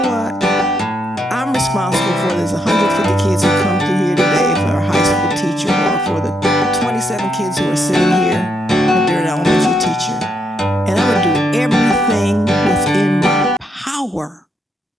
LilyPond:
\new Staff \with { instrumentName = "Steel-string acoustic guitar" } { \time 4/4 \key g \major \tempo 4 = 159 << { r4 <d g b g'>8 <b g'>8 r2 | r4 <e g c' e'>4 r4 <e g c' e'>4 | r4 <d g b g'>8 <b g'>8 r4 <d g b g'>8 <b g'>8 | r4 <d g b g'>8 <b g'>8 r4 <d g b g'>8 <b g'>8 |
r4 <d g b g'>8 <b g'>8 r2 | r4 <d a c' fis'>8 <c' fis'>8 r4 <d a c' fis'>8 <c' fis'>8 | r4 <d a c' fis'>8 <c' fis'>8 r2 | r4 <d g b g'>8 <b g'>8 r4 <d g b g'>8 <b g'>8 |
r4 <d g b g'>8 <b g'>8 r4 <d g b g'>8 <b g'>8 | } \\ { g,2 a,4 b,4 | c2 g,2 | g,2 d2 | g,2 d2 |
g,2 b,4 c4 | d2 a,2 | d2 b,4 a,4 | g,2 d2 |
g,2 d2 | } >> }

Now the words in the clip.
what? I'm responsible for there's 150 kids who come through here today if they're a high school teacher, or for the 27 kids who are sitting here if they're an elementary teacher. And I'm going to do everything within my power